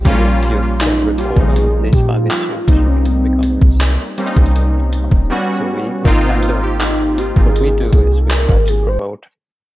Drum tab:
HH |x---x---x---x---x---x---x---x---|x---x---x---xxxxx---x-----------|x---x---x---x---x---x---x---x---|
CP |--------x---------------x-------|--------x-----------------------|--------x---------------x-------|
BD |o-------------o-----o-------o---|------o-------o-------o---------|o-------------o-----o-----o-----|